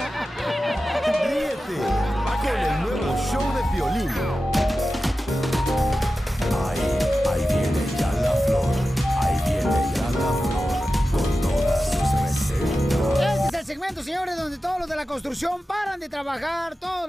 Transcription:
0.00 0.34 A#1 medium
0.00 hi-hat pedal medium
0.00 ride medium
0.26 ride soft
0.38 0.74 A#2 medium
0.38 0.64 D5 medium
0.38 ride medium
0.67 0.78 E5 medium
0.76 1.73 D#2 medium
0.76 1.02 F5 medium
0.76 kick soft
0.76 ride soft
1.03 1.15 D#5 medium
1.14 1.40 C#5 medium
1.14 hi-hat pedal soft
1.14 ride medium
1.51 ride medium
1.76 1.88 G1 medium
1.76 2.24 G3 medium
1.76 2.24 C4 medium
1.76 2.24 F4 medium
1.76 2.25 A#4 medium
1.76 1.90 G5 medium
1.88 2.97 G#1 medium
1.88 kick soft
1.88 ride medium
1.92 2.15 G#5 medium
2.17 2.28 A#5 medium
2.27 hi-hat pedal medium
2.27 ride medium
2.32 2.54 G#5 medium
2.54 2.65 G5 medium
2.65 ride medium
2.90 3.37 G#3 medium
2.90 3.38 C#4 medium
2.90 3.38 F#4 medium
2.90 3.38 A#4 medium
3.02 4.10 F#1 medium
3.02 kick soft
3.02 ride medium
3.06 3.28 F#5 medium
3.29 3.40 G#5 medium
3.40 3.65 A#5 medium
3.40 snare soft
3.40 hi-hat pedal soft
3.40 ride medium
3.65 3.78 G#5 medium
3.65 kick soft
3.65 ride soft
3.78 3.94 F#5 medium
3.78 ride medium
4.15 5.10 F1 medium
4.15 4.72 C3 medium
4.15 4.72 F4 medium
4.15 4.73 A#4 medium
4.15 4.73 C#5 medium
4.15 kick soft
4.15 ride soft
4.41 4.52 G5 medium
4.53 4.78 D#5 medium
4.53 hi-hat pedal medium
4.53 ride medium
4.77 4.88 C4 medium
4.77 4.88 F4 medium
4.77 4.88 A#4 medium
4.77 4.89 C#5 medium
4.77 ride soft
4.82 4.92 F5 medium
4.90 ride medium
5.15 muted upright bass stroke soft
5.27 5.98 F1 medium
5.27 5.49 G#3 medium
5.27 5.50 C#4 medium
5.27 5.50 G4 medium
5.27 5.50 A#4 medium
5.27 kick soft
5.27 ride medium
5.55 5.65 A#5 medium
5.66 5.87 A#3 medium
5.66 5.88 D#4 medium
5.66 5.88 G#4 medium
5.66 5.88 C5 medium
5.66 5.90 G5 medium
5.66 hi-hat pedal medium
5.66 ride medium
5.90 5.99 G#5 medium
5.90 ride soft
6.00 6.36 G1 medium
6.00 ride medium
6.39 7.47 G#1 medium
6.39 6.62 G3 medium
6.39 6.62 C4 medium
6.39 6.63 F4 medium
6.39 6.63 A#4 medium
6.39 kick soft
6.39 ride medium
6.76 6.99 G3 medium
6.76 6.99 C4 medium
6.76 7.00 F4 medium
6.76 7.00 A#4 medium
6.76 7.02 D#5 medium
6.76 hi-hat pedal medium
6.76 ride medium
7.01 7.15 C#5 medium
7.01 ride soft
7.13 ride medium
7.18 7.40 C5 medium
7.41 7.52 D#5 medium
7.50 8.59 C#2 medium
7.50 8.09 F3 medium
7.50 8.09 A#3 medium
7.50 8.09 D#4 medium
7.50 8.10 G#4 medium
7.50 kick soft
7.50 ride medium
7.63 snare soft
7.75 snare soft
7.88 hi-hat pedal medium
7.88 ride medium
7.93 8.15 F5 medium
8.15 8.26 D#5 medium
8.26 ride medium
8.30 8.52 C#5 medium
8.54 8.64 F5 medium
8.63 9.71 C2 medium
8.63 8.85 G3 medium
8.63 8.85 C4 soft
8.63 8.86 F4 medium
8.63 8.86 A#4 medium
8.63 kick soft
8.63 ride medium
9.01 9.26 G5 medium
9.01 hi-hat pedal medium
9.01 ride medium
9.28 9.39 F5 medium
9.38 9.63 D#5 medium
9.38 ride medium
9.64 9.75 G#3 medium
9.64 9.75 C#4 medium
9.64 9.75 F#4 medium
9.64 9.75 A#4 medium
9.64 9.76 G5 medium
9.75 10.83 F#1 medium
9.75 kick soft
9.75 ride medium
10.01 snare soft
10.13 10.70 G#3 medium
10.13 10.70 C#4 medium
10.13 10.71 F#4 medium
10.13 10.71 A#4 medium
10.13 10.39 A#5 medium
10.13 ride medium
10.38 10.51 G#5 medium
10.38 ride soft
10.51 10.76 F#5 medium
10.51 hi-hat pedal medium
10.51 ride medium
10.80 10.86 A#5 medium
10.88 11.95 F1 medium
10.88 kick soft
10.88 ride medium
11.12 11.59 F3 medium
11.12 11.60 A#3 medium
11.12 11.60 D#4 medium
11.12 11.60 G#4 medium
11.24 hi-hat pedal medium
11.24 ride medium
11.49 11.62 D5 medium
11.49 ride soft
11.61 11.85 D#5 medium
11.61 ride medium
11.87 11.99 F5 medium
11.98 12.69 C#2 medium
11.98 12.15 G5 medium
11.98 kick soft
11.98 ride medium
12.36 hi-hat pedal medium
12.36 ride medium
12.60 12.95 F3 medium
12.60 12.96 A#3 medium
12.60 12.96 D#4 medium
12.60 12.96 G#4 medium
12.60 ride soft
12.74 13.08 C#2 medium
12.74 12.98 B4 medium
12.74 ride medium
12.98 13.10 F#3 medium
12.98 13.10 B3 medium
12.98 13.10 E4 medium
12.98 13.10 A4 medium
12.98 13.12 C#5 medium
13.11 13.50 C2 medium
13.11 13.36 D5 medium
13.11 kick soft
13.11 ride medium
13.38 13.49 G5 medium

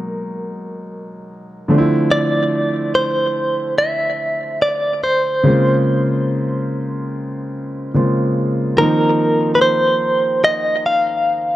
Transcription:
0.00 1.65 B2 medium
0.00 1.65 F#3 medium
0.00 1.66 G#3 medium
0.00 1.66 A#3 medium
0.00 1.66 D#4 medium
0.00 1.66 A#4 medium
1.68 4.98 D3 medium
1.68 4.99 F3 medium
1.68 4.99 A3 medium
1.68 4.99 C4 medium
1.68 1.77 D4 medium
1.78 5.03 E4 medium
2.11 2.95 D5 medium
2.95 3.74 C5 medium
3.78 4.62 E5 loud
4.62 5.03 D5 medium
5.04 7.91 C5 medium
5.43 7.90 C#3 medium
5.43 7.90 G#3 medium
5.43 7.91 A#3 medium
5.43 7.91 C4 medium
5.43 7.91 F4 medium
7.94 8.78 C#3 medium
7.94 8.78 G#3 medium
7.94 8.77 A#3 medium
7.94 8.78 C4 medium
7.94 8.78 F4 medium
8.77 11.55 D#3 medium
8.77 11.55 F3 medium
8.77 11.55 A#3 medium
8.77 11.55 C4 medium
8.77 11.55 D#4 medium
8.77 9.51 A#4 medium
9.55 9.61 B4 medium
9.62 10.44 C5 medium
10.44 10.86 D#5 loud
10.86 11.55 F5 loud

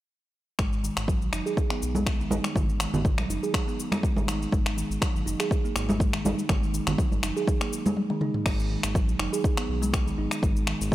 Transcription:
0.59 0.90 G#1 medium
0.59 0.72 G#3 medium
0.59 finger snap medium
0.59 kick loud
0.59 shaker soft
0.73 shaker soft
0.84 0.96 D#3 medium
0.84 shaker medium
0.97 1.23 G#1 medium
0.97 finger snap medium
0.97 shaker soft
1.08 1.21 F#3 loud
1.08 kick loud
1.08 shaker soft
1.21 1.29 B1 medium
1.21 shaker soft
1.33 1.42 F#1 medium
1.33 1.45 D#4 medium
1.33 finger snap medium
1.33 shaker medium
1.46 1.57 G#4 medium
1.46 shaker soft
1.57 kick loud
1.57 shaker soft
1.70 1.82 B3 medium
1.70 finger snap medium
1.70 shaker soft
1.82 2.25 B1 medium
1.82 shaker medium
1.95 2.06 G#3 medium
1.95 high conga medium
1.95 shaker soft
2.06 finger snap medium
2.06 kick loud
2.06 shaker soft
2.20 2.30 D#3 medium
2.20 shaker soft
2.31 2.40 G#1 loud
2.31 2.43 D#4 medium
2.31 high conga loud
2.31 shaker medium
2.44 finger snap medium
2.44 shaker soft
2.55 2.86 G#1 medium
2.55 2.69 G#3 medium
2.55 kick loud
2.55 high conga medium
2.55 low conga medium
2.55 shaker soft
2.69 shaker soft
2.80 2.93 D#3 medium
2.80 finger snap medium
2.80 shaker medium
2.93 3.19 G#1 medium
2.93 low conga medium
2.93 shaker soft
3.05 3.18 F#3 medium
3.05 kick loud
3.05 shaker soft
3.18 3.26 B1 medium
3.18 finger snap medium
3.18 high conga medium
3.18 shaker soft
3.29 3.38 F#1 medium
3.29 3.42 D#4 medium
3.29 shaker medium
3.43 3.54 G#4 medium
3.43 shaker soft
3.54 finger snap medium
3.54 kick loud
3.54 shaker medium
3.67 3.78 B3 medium
3.67 shaker soft
3.80 shaker medium
3.92 4.03 G#3 loud
3.92 finger snap medium
3.92 high conga medium
3.92 shaker soft
4.03 kick loud
4.03 shaker medium
4.16 4.46 G#1 medium
4.16 4.27 D#3 medium
4.16 high conga loud
4.16 shaker soft
4.28 4.40 D#4 medium
4.28 finger snap medium
4.28 shaker medium
4.42 shaker soft
4.52 4.83 G#1 medium
4.52 4.65 G#3 medium
4.52 kick loud
4.52 shaker soft
4.66 finger snap medium
4.66 shaker soft
4.77 4.89 D#3 medium
4.77 shaker medium
4.90 4.98 G#1 medium
4.90 shaker soft
5.02 5.14 F#3 loud
5.02 finger snap medium
5.02 kick loud
5.02 shaker medium
5.15 5.22 G#1 medium
5.15 shaker soft
5.26 5.35 F#1 medium
5.26 5.38 D#4 medium
5.26 shaker medium
5.40 5.50 G#4 medium
5.40 finger snap medium
5.40 shaker soft
5.51 kick loud
5.51 shaker medium
5.64 5.75 A#3 medium
5.64 shaker soft
5.76 6.19 G#1 medium
5.76 finger snap medium
5.76 shaker medium
5.89 6.00 G#3 loud
5.89 high conga medium
5.89 shaker soft
6.00 kick loud
6.00 shaker medium
6.13 6.24 D#3 loud
6.13 finger snap medium
6.13 shaker soft
6.24 6.33 G#1 loud
6.24 6.37 D#4 medium
6.24 high conga loud
6.24 shaker medium
6.39 shaker soft
6.49 6.80 G#1 medium
6.49 6.62 G#3 medium
6.49 finger snap medium
6.49 kick loud
6.49 high conga medium
6.49 low conga medium
6.49 shaker soft
6.63 shaker soft
6.74 6.86 D#3 medium
6.74 shaker medium
6.87 6.95 G#1 medium
6.87 finger snap medium
6.87 low conga medium
6.87 shaker soft
6.98 7.11 F#3 loud
6.98 kick loud
6.98 shaker medium
7.12 7.19 G#1 medium
7.12 high conga medium
7.12 shaker soft
7.23 7.32 F#1 loud
7.23 7.35 D#4 medium
7.23 finger snap medium
7.23 shaker medium
7.37 7.47 G#4 medium
7.37 shaker soft
7.48 kick loud
7.48 shaker medium
7.61 7.72 A#3 medium
7.61 finger snap medium
7.61 shaker soft
7.73 shaker medium
7.86 7.96 G#3 loud
7.86 high conga medium
7.86 shaker soft
7.97 high tom medium
8.10 8.20 D#3 loud
8.10 high tom medium
8.21 8.33 D#4 medium
8.21 mid tom medium
8.34 mid tom medium
8.46 8.77 G#1 loud
8.46 8.59 G#3 medium
8.46 finger snap medium
8.46 kick loud
8.46 crash medium
8.46 shaker medium
8.60 shaker soft
8.71 8.83 D#3 medium
8.83 9.10 G#1 medium
8.83 finger snap medium
8.83 shaker medium
8.95 9.08 F#3 loud
8.95 kick loud
8.95 shaker medium
9.08 9.16 B1 medium
9.08 shaker soft
9.19 9.28 F#1 medium
9.19 9.32 D#4 medium
9.19 finger snap loud
9.33 9.44 G#4 medium
9.33 shaker medium
9.44 kick loud
9.44 shaker medium
9.57 9.68 B3 medium
9.57 finger snap medium
9.57 shaker soft
9.69 10.12 B1 medium
9.82 9.93 G#3 loud
9.82 shaker medium
9.94 finger snap medium
9.94 kick loud
9.94 shaker medium
10.06 10.17 D#3 loud
10.06 shaker soft
10.18 10.27 G#1 loud
10.18 10.30 D#4 medium
10.31 finger snap medium
10.31 shaker medium
10.42 10.73 G#1 medium
10.42 10.55 G#3 medium
10.42 kick loud
10.42 shaker medium
10.56 shaker soft
10.67 10.79 D#3 medium
10.67 finger snap medium
10.81 10.95 G#1 medium
10.81 shaker medium

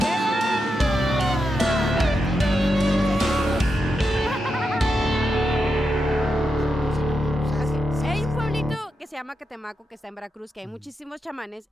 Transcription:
0.00 3.97 A3 medium
0.00 3.97 D4 medium
0.00 3.97 F#4 medium
0.00 0.57 A5 medium
0.00 snare medium
0.00 ride medium
0.41 ride soft
0.80 1.56 C2 medium
0.80 1.59 C3 medium
0.80 1.22 D5 medium
0.80 kick medium
0.80 ride medium
1.19 1.30 F#5 medium
1.19 ride soft
1.60 1.98 D1 medium
1.60 2.00 D2 medium
1.60 2.01 E5 medium
1.60 snare medium
1.60 ride medium
2.00 2.38 F1 medium
2.00 2.39 F2 medium
2.00 2.12 D5 medium
2.00 kick medium
2.00 ride soft
2.40 3.17 G1 medium
2.40 3.19 G2 medium
2.40 3.57 C#5 medium
2.40 kick medium
2.40 ride medium
2.80 ride soft
3.20 3.58 D1 medium
3.20 3.59 D2 medium
3.20 snare medium
3.20 ride medium
3.60 3.98 F1 medium
3.60 3.98 F2 medium
3.60 kick medium
3.60 ride medium
3.98 4.23 D1 medium
3.98 4.76 D2 medium
3.98 4.76 A2 medium
3.98 4.76 D3 medium
3.98 4.76 A3 medium
3.98 7.98 C#4 medium
3.98 4.76 C#4 medium
3.98 7.98 F#4 medium
3.98 4.23 A4 medium
3.98 kick medium
3.98 snare medium
4.03 4.76 F#4 medium
4.81 8.68 D1 medium
4.81 8.72 D2 medium
4.81 8.73 A2 medium
4.81 8.73 D3 medium
4.81 8.73 A3 medium
4.81 8.74 C#4 medium
4.81 8.74 F#4 medium
4.81 7.98 A4 medium
4.81 kick medium
4.81 crash medium

